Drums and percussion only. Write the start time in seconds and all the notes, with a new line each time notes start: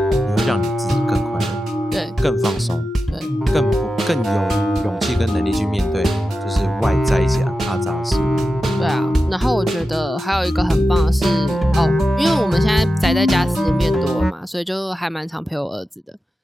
0.12 kick, closed hi-hat
0.37 snare, closed hi-hat
0.63 closed hi-hat
0.89 closed hi-hat
1.15 closed hi-hat
1.40 snare, closed hi-hat
1.66 closed hi-hat
1.92 closed hi-hat
2.18 kick, closed hi-hat
2.44 snare, closed hi-hat
2.69 closed hi-hat
2.95 kick, closed hi-hat
3.21 closed hi-hat
3.47 kick, closed hi-hat
3.72 kick, closed hi-hat
3.98 snare, closed hi-hat
4.24 closed hi-hat
4.50 snare, closed hi-hat
4.75 closed hi-hat
5.01 snare, closed hi-hat
5.27 snare, closed hi-hat
5.53 closed hi-hat
5.79 kick, closed hi-hat
6.04 snare, closed hi-hat
6.30 closed hi-hat
6.56 kick, closed hi-hat
6.82 closed hi-hat
7.08 kick, closed hi-hat
7.34 closed hi-hat
7.60 snare, closed hi-hat
7.86 closed hi-hat
8.12 kick, closed hi-hat
8.38 closed hi-hat
8.63 snare, closed hi-hat
8.89 snare, closed hi-hat
9.15 kick, closed hi-hat
9.41 kick, closed hi-hat
9.67 snare, closed hi-hat
9.92 closed hi-hat
10.19 closed hi-hat
10.45 closed hi-hat
10.70 kick, closed hi-hat
10.96 kick, snare, closed hi-hat
11.22 snare, closed hi-hat
11.48 closed hi-hat
11.74 closed hi-hat
11.99 closed hi-hat
12.25 snare, closed hi-hat
12.51 closed hi-hat
12.77 closed hi-hat
13.03 kick, closed hi-hat
13.28 snare, closed hi-hat
13.55 closed hi-hat
13.80 kick, closed hi-hat
14.06 closed hi-hat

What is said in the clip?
你会让你自己更快乐、对。更放松，对，更不更有勇气跟能力去面对，就是外在一些阿杂的事物。对啊，然后我觉得还有一个很棒的是哦，因为我们现在宅在家时间变多了嘛，所以就还蛮常陪我儿子的。